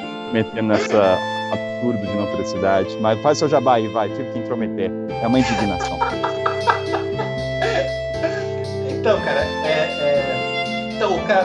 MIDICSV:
0, 0, Header, 1, 5, 480
1, 0, Start_track
1, 0, Key_signature, 0, "major"
1, 0, Tempo, 507185
1, 973, Time_signature, 4, 2, 24, 8
1, 10825, End_track
2, 0, Start_track
2, 0, Title_t, "Fiddle"
2, 0, Program_c, 0, 110
2, 0, Note_on_c, 0, 77, 57
2, 725, Note_off_c, 0, 77, 0
2, 970, Note_on_c, 0, 81, 88
2, 1444, Note_on_c, 0, 76, 73
2, 1458, Note_off_c, 0, 81, 0
2, 1920, Note_off_c, 0, 76, 0
2, 1926, Note_on_c, 0, 76, 75
2, 2191, Note_on_c, 0, 72, 65
2, 2205, Note_off_c, 0, 76, 0
2, 2418, Note_on_c, 0, 74, 70
2, 2433, Note_off_c, 0, 72, 0
2, 2693, Note_on_c, 0, 72, 70
2, 2707, Note_off_c, 0, 74, 0
2, 4359, Note_off_c, 0, 72, 0
2, 4827, Note_on_c, 0, 79, 86
2, 5769, Note_on_c, 0, 76, 86
2, 5783, Note_off_c, 0, 79, 0
2, 6729, Note_off_c, 0, 76, 0
2, 6735, Note_on_c, 0, 76, 83
2, 8378, Note_off_c, 0, 76, 0
2, 8666, Note_on_c, 0, 81, 94
2, 9147, Note_on_c, 0, 77, 87
2, 9161, Note_off_c, 0, 81, 0
2, 9596, Note_off_c, 0, 77, 0
2, 9602, Note_on_c, 0, 77, 93
2, 10290, Note_off_c, 0, 77, 0
2, 10338, Note_on_c, 0, 76, 76
2, 10576, Note_on_c, 0, 74, 73
2, 10590, Note_off_c, 0, 76, 0
2, 10825, Note_off_c, 0, 74, 0
2, 10825, End_track
3, 0, Start_track
3, 0, Title_t, "Steel-string acoustic guitar"
3, 0, Program_c, 1, 25
3, 0, Note_on_c, 1, 53, 65
3, 0, Note_on_c, 1, 57, 52
3, 17, Note_on_c, 1, 62, 53
3, 28, Note_on_c, 1, 65, 52
3, 33, Note_on_c, 1, 69, 53
3, 256, Note_off_c, 1, 69, 0
3, 260, Note_on_c, 1, 69, 56
3, 494, Note_off_c, 1, 57, 0
3, 498, Note_on_c, 1, 57, 57
3, 720, Note_off_c, 1, 62, 0
3, 724, Note_on_c, 1, 60, 51
3, 867, Note_off_c, 1, 60, 0
3, 867, Note_on_c, 1, 62, 38
3, 945, Note_off_c, 1, 53, 0
3, 953, Note_off_c, 1, 65, 0
3, 980, Note_off_c, 1, 62, 0
3, 980, Note_off_c, 1, 69, 0
3, 981, Note_on_c, 1, 45, 64
3, 984, Note_on_c, 1, 72, 56
3, 1946, Note_on_c, 1, 60, 54
3, 1950, Note_on_c, 1, 64, 55
3, 1954, Note_off_c, 1, 72, 0
3, 1958, Note_on_c, 1, 72, 55
3, 2185, Note_off_c, 1, 64, 0
3, 2189, Note_on_c, 1, 64, 48
3, 2414, Note_off_c, 1, 57, 0
3, 2418, Note_on_c, 1, 57, 50
3, 2647, Note_off_c, 1, 60, 0
3, 2651, Note_on_c, 1, 60, 50
3, 2881, Note_off_c, 1, 45, 0
3, 2892, Note_on_c, 1, 45, 56
3, 2898, Note_off_c, 1, 64, 0
3, 2902, Note_on_c, 1, 64, 51
3, 3857, Note_off_c, 1, 60, 0
3, 3862, Note_off_c, 1, 64, 0
3, 3868, Note_on_c, 1, 60, 53
3, 3877, Note_on_c, 1, 64, 51
3, 4099, Note_off_c, 1, 64, 0
3, 4110, Note_on_c, 1, 64, 54
3, 4342, Note_off_c, 1, 57, 0
3, 4346, Note_on_c, 1, 57, 53
3, 4576, Note_off_c, 1, 60, 0
3, 4588, Note_on_c, 1, 60, 51
3, 4795, Note_off_c, 1, 57, 0
3, 4816, Note_off_c, 1, 45, 0
3, 4820, Note_on_c, 1, 48, 61
3, 4821, Note_off_c, 1, 72, 0
3, 4825, Note_on_c, 1, 69, 55
3, 5786, Note_off_c, 1, 64, 0
3, 5794, Note_off_c, 1, 60, 0
3, 5797, Note_on_c, 1, 64, 57
3, 5802, Note_on_c, 1, 67, 59
3, 5804, Note_off_c, 1, 69, 0
3, 5807, Note_on_c, 1, 69, 63
3, 6019, Note_off_c, 1, 69, 0
3, 6022, Note_on_c, 1, 69, 66
3, 6267, Note_on_c, 1, 55, 56
3, 6494, Note_off_c, 1, 64, 0
3, 6506, Note_on_c, 1, 64, 62
3, 6711, Note_off_c, 1, 48, 0
3, 6714, Note_off_c, 1, 64, 0
3, 6722, Note_off_c, 1, 67, 0
3, 6743, Note_off_c, 1, 69, 0
3, 6743, Note_on_c, 1, 48, 69
3, 6746, Note_on_c, 1, 69, 58
3, 7699, Note_on_c, 1, 64, 59
3, 7705, Note_on_c, 1, 67, 60
3, 7706, Note_off_c, 1, 69, 0
3, 7710, Note_on_c, 1, 69, 63
3, 7941, Note_off_c, 1, 69, 0
3, 7945, Note_on_c, 1, 69, 66
3, 8165, Note_off_c, 1, 55, 0
3, 8176, Note_on_c, 1, 55, 60
3, 8418, Note_off_c, 1, 64, 0
3, 8430, Note_on_c, 1, 64, 55
3, 8631, Note_off_c, 1, 48, 0
3, 8632, Note_off_c, 1, 67, 0
3, 8635, Note_off_c, 1, 64, 0
3, 8657, Note_off_c, 1, 55, 0
3, 8663, Note_on_c, 1, 53, 64
3, 8669, Note_on_c, 1, 57, 52
3, 8681, Note_on_c, 1, 60, 51
3, 8685, Note_on_c, 1, 65, 60
3, 8687, Note_off_c, 1, 69, 0
3, 8690, Note_on_c, 1, 69, 56
3, 9621, Note_off_c, 1, 60, 0
3, 9625, Note_on_c, 1, 60, 61
3, 9629, Note_off_c, 1, 65, 0
3, 9633, Note_on_c, 1, 65, 60
3, 9637, Note_off_c, 1, 69, 0
3, 9640, Note_on_c, 1, 69, 66
3, 9849, Note_off_c, 1, 69, 0
3, 9852, Note_on_c, 1, 69, 64
3, 10082, Note_off_c, 1, 57, 0
3, 10086, Note_on_c, 1, 57, 54
3, 10322, Note_off_c, 1, 60, 0
3, 10334, Note_on_c, 1, 60, 59
3, 10564, Note_off_c, 1, 53, 0
3, 10568, Note_on_c, 1, 53, 71
3, 10572, Note_off_c, 1, 69, 0
3, 10576, Note_on_c, 1, 69, 55
3, 10825, Note_off_c, 1, 53, 0
3, 10825, Note_off_c, 1, 57, 0
3, 10825, Note_off_c, 1, 60, 0
3, 10825, Note_off_c, 1, 65, 0
3, 10825, Note_off_c, 1, 69, 0
3, 10825, End_track
4, 0, Start_track
4, 0, Title_t, "Upright bass"
4, 0, Program_c, 2, 32
4, 4812, Note_on_c, 2, 36, 82
4, 5039, Note_off_c, 2, 36, 0
4, 5045, Note_on_c, 2, 36, 78
4, 5737, Note_off_c, 2, 36, 0
4, 5781, Note_on_c, 2, 43, 69
4, 6703, Note_off_c, 2, 43, 0
4, 6742, Note_on_c, 2, 36, 94
4, 6969, Note_off_c, 2, 36, 0
4, 6974, Note_on_c, 2, 36, 80
4, 7660, Note_off_c, 2, 36, 0
4, 7705, Note_on_c, 2, 43, 82
4, 8623, Note_off_c, 2, 43, 0
4, 8660, Note_on_c, 2, 41, 84
4, 8887, Note_off_c, 2, 41, 0
4, 8898, Note_on_c, 2, 41, 81
4, 9581, Note_off_c, 2, 41, 0
4, 9611, Note_on_c, 2, 36, 79
4, 10534, Note_off_c, 2, 36, 0
4, 10562, Note_on_c, 2, 41, 92
4, 10796, Note_off_c, 2, 41, 0
4, 10825, End_track
5, 0, Start_track
5, 0, Title_t, "Drums"
5, 5046, Note_on_c, 9, 54, 66
5, 5140, Note_off_c, 9, 54, 0
5, 5287, Note_on_c, 9, 54, 73
5, 5382, Note_off_c, 9, 54, 0
5, 5527, Note_on_c, 9, 54, 68
5, 5622, Note_off_c, 9, 54, 0
5, 5768, Note_on_c, 9, 54, 62
5, 5862, Note_off_c, 9, 54, 0
5, 6251, Note_on_c, 9, 54, 84
5, 6346, Note_off_c, 9, 54, 0
5, 6491, Note_on_c, 9, 54, 72
5, 6586, Note_off_c, 9, 54, 0
5, 6983, Note_on_c, 9, 54, 62
5, 7078, Note_off_c, 9, 54, 0
5, 7213, Note_on_c, 9, 54, 64
5, 7307, Note_off_c, 9, 54, 0
5, 7453, Note_on_c, 9, 54, 62
5, 7548, Note_off_c, 9, 54, 0
5, 7700, Note_on_c, 9, 54, 63
5, 7794, Note_off_c, 9, 54, 0
5, 7940, Note_on_c, 9, 54, 23
5, 8034, Note_off_c, 9, 54, 0
5, 8178, Note_on_c, 9, 54, 75
5, 8273, Note_off_c, 9, 54, 0
5, 8415, Note_on_c, 9, 54, 58
5, 8510, Note_off_c, 9, 54, 0
5, 8886, Note_on_c, 9, 54, 62
5, 8980, Note_off_c, 9, 54, 0
5, 9123, Note_on_c, 9, 54, 62
5, 9218, Note_off_c, 9, 54, 0
5, 9367, Note_on_c, 9, 54, 63
5, 9462, Note_off_c, 9, 54, 0
5, 9603, Note_on_c, 9, 54, 56
5, 9697, Note_off_c, 9, 54, 0
5, 9848, Note_on_c, 9, 54, 22
5, 9943, Note_off_c, 9, 54, 0
5, 10083, Note_on_c, 9, 54, 72
5, 10178, Note_off_c, 9, 54, 0
5, 10318, Note_on_c, 9, 54, 64
5, 10413, Note_off_c, 9, 54, 0
5, 10795, Note_on_c, 9, 54, 55
5, 10825, Note_off_c, 9, 54, 0
5, 10825, End_track
0, 0, End_of_file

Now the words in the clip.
metendo nessa absurdo de não periodicidade. Mas faz seu jabá aí, vai. Tive que intrometer. É uma indignação. então, cara, é, é... Então,